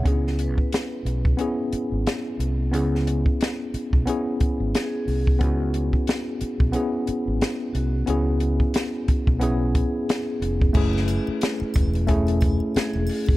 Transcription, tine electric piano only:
X:1
M:4/4
L:1/8
Q:"Swing 16ths" 1/4=90
K:C#phr
V:1 name="Tine electric piano"
[B,CDEG]4 [B,CEG]4 | [B,CEG]4 [B,CEG]4 | [B,CEF]4 [B,CEG]4 | [B,CEG]4 [B,CEG]4 |
[A,CEG]4 [A,CEG]4 |]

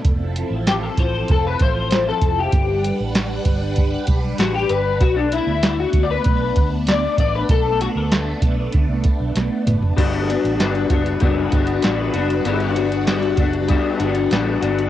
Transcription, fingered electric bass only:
X:1
M:4/4
L:1/16
Q:1/4=97
K:G
V:1 name="Fingered electric bass" clef=bass
=F,,,3 A,,,3 A,,,2 F,,,2 A,,,4 F,,,2 | G,,,3 A,,,3 G,,,4 B,,,2 A,,,2 G,,,2 | B,,,3 D,,3 D,,2 B,,,2 D,,4 A,,,2 | B,,,3 D,,3 B,,,2 D,, C,, z B,,, B,,, z F,,,2 |
G,,,3 A,,, G,,,2 F,,,2 F,,,2 G,,,2 A,,,2 F,,,2 | G,,,6 F,,,3 z G,,,2 A,,,2 G,,,2 |]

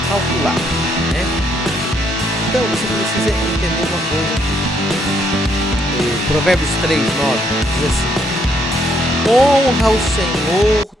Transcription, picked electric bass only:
X:1
M:4/4
L:1/16
Q:1/4=110
K:Ephr
V:1 name="Picked electric bass" clef=bass
E,,,3 E,, z E,, z E,,3 E,,, z G,,, z A,,, z | A,,,3 A,, z A,, z A,,3 A,,, z E,, z G,,, z | G,,,3 G,, z G,, z G,,3 G,,, z D,, z G,,, z | A,,,3 A,, z A,, z A,, E,,,2 E,,, z B,,, z E,,, z |
E,,,3 E,, z E,, z E,,3 E,,, z B,,, z A,,, z |]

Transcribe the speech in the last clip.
calcular, né? Então, você precisa entender uma coisa aqui. Eh, Provérbios 3, 9 diz assim: Honra o Senhor